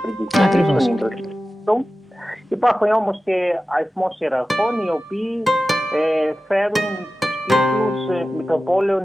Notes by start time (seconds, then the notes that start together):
Already playing: C5 D5
0.34 G3 G4
1.42 F#4
1.56 F4
1.70 E4
1.84 D#4
4.50 D5
5.46 C5
5.69 D5
6.75 D#5
7.01 D5
7.22 D5
7.50 C3 C5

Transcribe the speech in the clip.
Πριγκιτσόνης, Υπάρχουν όμως και αριθμός ιεραρχών οι οποίοι ε, φέρουν τους τίτλους ε, Μητροπόλεων